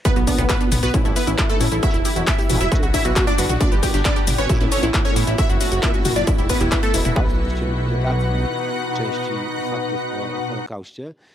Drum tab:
HH |xxoxxxoxxxoxxxox|xxoxxxoxxxoxxxox|xxoxxxoxxxoxxxox|xxoxxxoxxxoxxxox|
SH |xxxxxxxxxxxxxxxx|xxxxxxxxxxxxxxxx|xxxxxxxxxxxxxxxx|xxxxxxxxxxxxxxxx|
CP |----x-------x---|----x-------x---|----x-------x---|----x------xx---|
T2 |------o-o-------|------o--------o|------o-o-------|------o--------o|
BD |o-o-o---o---o---|o---o---o-o-o---|o-o-o---o---o---|o---o---o-o-o---|

HH |----------------|----------------|
SH |----------------|----------------|
CP |----------------|----------------|
T2 |----------------|----------------|
BD |o---------------|----------------|